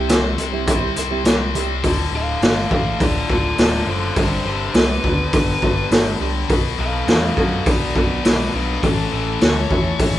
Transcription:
Already playing: C4 E4 G4 C5
0.08 C2 C3 G3 C4, snare, closed hi-hat
0.38 C2 C3 G3 C4, muted steel-string acoustic guitar stroke, closed hi-hat
0.52 C4 E4 G4 C5
0.67 C2 C3 G3 C4 E4 G4 C5, kick, closed hi-hat
0.81 C4 E4 G4 C5
0.96 C2 C3 G3 C4, closed hi-hat
1.11 C4 E4 G4 C5
1.25 C2 C3 G3 C4, muted steel-string acoustic guitar stroke, snare, closed hi-hat
1.39 muted steel-string acoustic guitar stroke
1.54 C2 C3 G3 C4 E4 G4 C5, closed hi-hat
1.84 D1 D2 A2 D3, kick, open hi-hat
2.12 D1 D2 A2 D3 A4
2.17 F5
2.41 G1 D2 A2 D3 A4 F5, snare, open hi-hat
2.71 A1 D2 A2 D3 A3 A4 F5, kick
3.00 D1 D2 A2 D3 F4 D5, kick, open hi-hat
3.29 D1 D2 A2 D3 F4 D5, kick
3.58 D1 D2 A2 D3 A3 F4 D5, snare, open hi-hat
3.87 F#1 D2 A2 D3 F4 A4 C5
4.16 G1 G2 D3 G3 G4 C5, kick, open hi-hat
4.46 G1 G2 D3 G3 G4 C5
4.74 C2 G2 D3 G3 B3 B4, snare, open hi-hat
5.04 D2 G2 D3 G3 D4, kick
5.33 G1 G2 D3 G3 B3, kick, open hi-hat
5.62 G1 G2 D3 G3, kick
5.91 G1 G2 D3 G3 D4, snare, open hi-hat
6.20 C2 G2 D3 G3 G4
6.49 B1 B2 F#3 B3, kick, open hi-hat
6.78 B1 B2 F#3 B3 A4 F5
7.07 E2 B2 F#3 B3 D4 A4 F5, snare, open hi-hat
7.36 F#2 B2 F#3 B3 F#4 A4 F5, kick
7.65 B1 B2 F#3 B3 D4 F#4 D5, kick, open hi-hat
7.94 B1 B2 F#3 B3 F#4 D5, kick
8.24 B1 B2 F#3 B3 F#4 D5, snare, open hi-hat
8.53 B1 B2 F#3 B3 D4 B4
8.82 A1 A2 E3 A3 C#4 A4, kick, open hi-hat
9.11 A1 A2 E3 A3 C#4 A4
9.41 D2 A2 E3 A3 C#4 C#5, snare, open hi-hat
9.70 E2 A2 E3 A3 E4, kick
9.99 A1 A2 E3 A3 C#4, kick, open hi-hat

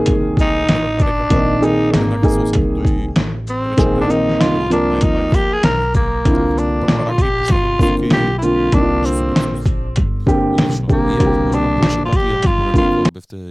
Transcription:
Already playing: D#3 A#3 C4 G#4
0.06 C2, kick, closed hi-hat
0.37 D#4, kick, shaker
0.68 A1, snare, closed hi-hat
0.99 D4, kick, shaker
1.30 A#1 D#3 A#3 C4 D#4, kick, closed hi-hat
1.61 D#3 A#3 C4 D#4 G#4, shaker
1.91 G#1 A3 A#3, snare, closed hi-hat
2.22 D#3 A#3 C4 G#4, kick, shaker
2.53 C2, kick, closed hi-hat
2.85 kick, shaker
3.16 A1, snare, closed hi-hat
3.47 C4, shaker
3.77 A#1 D#3 A#3 C4 G#4, kick, closed hi-hat
4.01 D4
4.07 D#3 A#3 C4 D#4, shaker
4.29 snare
4.40 C2 F4, snare, closed hi-hat
4.70 F3 A#3 C4 D4 A#4, closed hi-hat, shaker
5.01 D2 D#4, kick, closed hi-hat
5.32 G4, kick, closed hi-hat, shaker
5.53 G#4
5.63 B1 A#4, snare, closed hi-hat
5.94 A#3, kick, shaker
6.25 C2 D3 A#3 C4 E4, kick, closed hi-hat
6.33 F4
6.58 D4, shaker
6.88 A#1, snare, closed hi-hat
7.09 F4
7.18 G4, kick, closed hi-hat, shaker
7.48 G1 F4, kick, snare, closed hi-hat
7.79 D3 A#3 C4 F4, kick, shaker
8.10 B1 G4, snare, closed hi-hat
8.38 E4
8.42 D3 A#3 C4 F4, shaker
8.72 C2 D3 A#3 C4 D4 D#4, kick, closed hi-hat
8.81 F4
9.05 C4, shaker
9.35 A#1, snare, closed hi-hat
9.66 kick, closed hi-hat, shaker
9.96 G1, kick, closed hi-hat
10.26 D3 A#3 C4 G4, kick, shaker
10.58 B1, snare, closed hi-hat
10.88 D3 A#3 C4 G4, kick, shaker
10.92 A#3
11.18 C2 D3 A#3 C4 F#4, kick, closed hi-hat
11.26 G4
11.52 D4, shaker
11.82 A#1, snare, closed hi-hat
12.05 F4
12.13 G4, kick, closed hi-hat, shaker
12.43 G1 F4, kick, snare, closed hi-hat
12.74 D3 A#3 C4 F4, kick, shaker
13.05 B1, snare, closed hi-hat

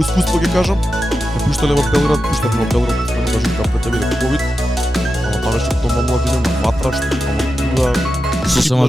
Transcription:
0.08 A1 A3 E4 B4 C#5 F#5, closed hi-hat
0.27 A1 A3 E4 B4 C#5 A5, closed hi-hat, open hi-hat
0.33 closed hi-hat
0.45 A1 A3 E4 B4 C#5 G#5, snare, closed hi-hat
0.64 A1 A3 E4 B4 C#5 A5, kick, closed hi-hat
0.83 closed hi-hat
0.92 A1 A3 E4 B4 C#5 A5 F#6
1.02 A1 A3 E4 B4 C#5 G#5 G#6, closed hi-hat
1.11 snare
1.21 A1 A3 E4 B4 C#5 G#5, closed hi-hat, ride
1.39 A1 A3 E4 B4 C#5 G#5, closed hi-hat
1.58 A1 A3 E4 B4 C#5 F#5, closed hi-hat
1.77 A1 A3 E4 B4 C#5 A5, closed hi-hat, open hi-hat
1.83 F#6, closed hi-hat
1.95 A1 A3 E4 B4 C#5 G#5 F#6, snare, closed hi-hat
2.05 C#6
2.14 closed hi-hat
2.24 A1 A3 E4 B4 C#5 G#5 C#6
2.33 closed hi-hat
2.42 A2 A3 E4 B4 C#5 A5 E6
2.52 A1 A3 E4 B4 C#5 A5 E6, closed hi-hat
2.61 A1 A3 E4 B4 C#5 G#5
2.71 B1 E5, kick, closed hi-hat, ride
2.89 B1 B3 F#4 A4 C#5 E5 E6, closed hi-hat
2.99 E6
3.08 B1 B3 F#4 A4 C#5 D#5, closed hi-hat
3.27 B1 B3 F#4 A4 C#5 F#5, closed hi-hat, open hi-hat
3.33 closed hi-hat
3.46 B1 B3 F#4 A4 C#5 E5, snare, closed hi-hat
3.64 B1 B3 F#4 A4 C#5 F#5, kick, closed hi-hat
3.83 closed hi-hat
3.93 B1 B3 F#4 A4 C#5 F#5 F#6
4.02 B1 B3 F#4 A4 C#5 E5 G#6, closed hi-hat
4.11 snare
4.21 B1 B3 F#4 A4 C#5 E5 G#6, closed hi-hat, ride
4.30 G#6
4.39 B1 B3 F#4 A4 C#5 E5 B6, closed hi-hat
4.58 B1 B3 F#4 A4 C#5 D#5, closed hi-hat
4.77 B1 B3 F#4 A4 C#5 F#5, closed hi-hat, open hi-hat
4.83 closed hi-hat
4.96 B1 B3 F#4 A4 C#5 E5, snare, closed hi-hat
5.05 G#6
5.14 B1 B3 F#4 A4 C#5 F#5, closed hi-hat
5.24 F#6
5.33 closed hi-hat
5.42 B1 B3 F#4 A4 C#5 F#5
5.52 C#2 C#4 G#4 B4 D#5 E5, closed hi-hat
5.71 C#2 C#4 G#4 B4 D#5 E5, kick, closed hi-hat, ride
5.89 C#2 C#4 G#4 B4 D#5 E5 E6, closed hi-hat
5.99 E6
6.08 C#2 C#4 G#4 B4 D#5 E5, closed hi-hat
6.27 C#2 C#4 G#4 B4 D#5 E5, closed hi-hat, open hi-hat
6.33 closed hi-hat
6.46 C#2 C#4 G#4 B4 D#5 E5, snare, closed hi-hat
6.64 C#2 C#4 G#4 B4 E5, kick, closed hi-hat
6.83 closed hi-hat
6.92 C#2 C#4 G#4 B4 D#5 E5 F#6
7.02 C#2 C#4 G#4 B4 D#5 E5 G#6, closed hi-hat
7.11 snare
7.21 C#2 C#4 G#4 B4 D#5 E5, closed hi-hat, ride
7.39 C#2 C#4 G#4 B4 D#5 E5, snare, closed hi-hat
7.58 C#2 C#4 G#4 B4 D#5 E5, closed hi-hat
7.77 C#2 C#4 G#4 B4 D#5 E5, kick, closed hi-hat, open hi-hat
7.83 F#6, closed hi-hat
7.96 C#2 C#4 G#4 B4 D#5 E5 F#6, snare, closed hi-hat
8.05 C#6
8.14 closed hi-hat
8.24 C#2 C#4 G#4 B4 D#5 E5 C#6
8.33 snare, closed hi-hat
8.42 C#2 C#4 G#4 B4 D#5 E5 E6, kick, snare
8.52 C#2 C#4 G#4 B4 D#5 E5 E6, closed hi-hat
8.58 snare

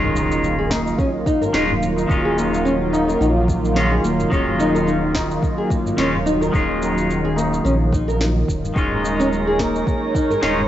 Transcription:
Already playing: D#1 D#3 G#3 C#4 D#4 F4 A#4 D#5, impact
0.03 tabla na, tabla ge
0.07 F#3 A#3
0.15 tabla na, shaker
0.31 F4, shaker
0.44 shaker
0.58 G#4
0.70 A#3, kick, snare, tabla na, shaker
0.86 tabla tin, shaker
0.98 C#4, kick, shaker
1.14 tabla tin
1.26 D#4, kick, tabla tin, shaker
1.41 A#4, tabla ge, shaker
1.53 D#1 D#3 G#3 C#4 D#4 F4, snare, shaker
1.70 tabla ge
1.83 shaker
1.96 tabla na, shaker
2.08 D#1 D#3 G#3 C#4 F4, kick, shaker
2.25 G#4, tabla na
2.36 A#3, tabla na, shaker
2.54 shaker
2.65 C#4, shaker
2.93 D#4, tabla na, shaker
3.08 A#4, tabla tin, shaker
3.20 A#1 D#4, shaker
3.48 kick, shaker
3.64 tabla na, shaker
3.76 D#3 G#3 C#4 F4, snare, shaker
3.91 G#4, tabla tin
4.04 D#1 A#3, shaker
4.19 tabla ge, shaker
4.30 D#1 D#3 G#3 C#4 F4, kick, shaker
4.47 tabla na, tabla ge
4.59 D#4, tabla na, shaker
4.75 A#4, shaker
4.87 D#4, shaker
5.15 kick, snare, tabla na, shaker
5.30 tabla tin, shaker
5.43 kick, shaker
5.58 G#4, tabla tin
5.70 A#3, kick, tabla tin, shaker
5.86 tabla ge, shaker
5.97 D#1 D#3 G#3 C#4 F4, snare, shaker
6.13 tabla ge
6.26 D#4, shaker
6.41 A#4, tabla na, shaker
6.52 D#1 D#3 G#3 C#4 D#4 F4, kick, shaker
6.69 tabla na
6.82 tabla na, shaker
6.98 shaker
7.10 shaker
7.25 G#4
7.36 A#3, tabla na, shaker
7.53 tabla tin, shaker
7.65 A#1 C#4, shaker
7.92 D#4, kick, shaker
8.08 A#4, tabla na, shaker
8.20 D#4, snare, shaker
8.36 tabla tin
8.48 D#1, kick, shaker
8.62 tabla ge, shaker
8.74 D#1 D#3 G#3 C#4 D#4 A#4, kick, shaker
8.78 F4
8.85 D#4
8.91 tabla na, tabla ge
9.01 A#4, tabla na
9.05 shaker
9.19 C#4, shaker
9.33 shaker
9.38 C#5
9.47 G#4
9.59 A#3, kick, snare, tabla na, shaker
9.75 tabla tin, shaker
9.87 kick, shaker
10.02 tabla tin
10.15 D#4, kick, tabla tin, shaker
10.30 A#4, tabla ge, shaker
10.42 D#1 D#3 G#3 C#4 D#4 F4, snare, shaker
10.58 tabla ge

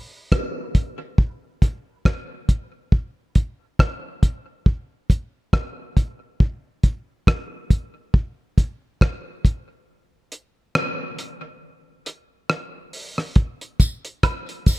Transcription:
0.32 kick, cross-stick, hi-hat pedal
0.75 kick, closed hi-hat
1.18 kick
1.62 kick, closed hi-hat
2.05 kick, cross-stick
2.49 kick, closed hi-hat
2.92 kick
3.35 kick, closed hi-hat
3.79 kick, cross-stick
4.23 kick, closed hi-hat
4.66 kick
5.10 kick, closed hi-hat
5.53 kick, cross-stick
5.97 kick, closed hi-hat
6.40 kick
6.83 kick, closed hi-hat
7.27 kick, cross-stick
7.70 kick, closed hi-hat
8.14 kick
8.58 kick, closed hi-hat
9.01 kick, cross-stick
9.45 kick, closed hi-hat
10.32 closed hi-hat
10.75 cross-stick
11.19 closed hi-hat
12.06 closed hi-hat
12.50 cross-stick
12.93 open hi-hat
13.18 cross-stick
13.36 kick, closed hi-hat
13.61 closed hi-hat
13.80 kick, closed hi-hat, tambourine
14.05 closed hi-hat
14.23 kick, cross-stick, closed hi-hat, high woodblock
14.49 closed hi-hat
14.66 kick, open hi-hat, tambourine

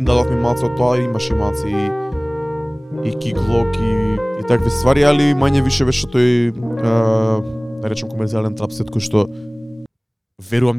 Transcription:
0.01 C3 D#4
0.06 D#2 G4 A#4
0.13 C5
0.91 C5
1.14 A#4
1.30 D2 A#4
1.72 G4
2.12 D#2 A#4
2.91 D#3 D#4
2.95 G4 C5
3.30 F#3 E4
3.35 F#1 G#4 A#4
3.42 A#4
4.17 C5
4.42 A#4
4.59 E1 A#4
5.02 F#4
5.40 F#1 G#4
6.58 B2
6.63 A#3 D#4
6.70 B4
6.77 C#5

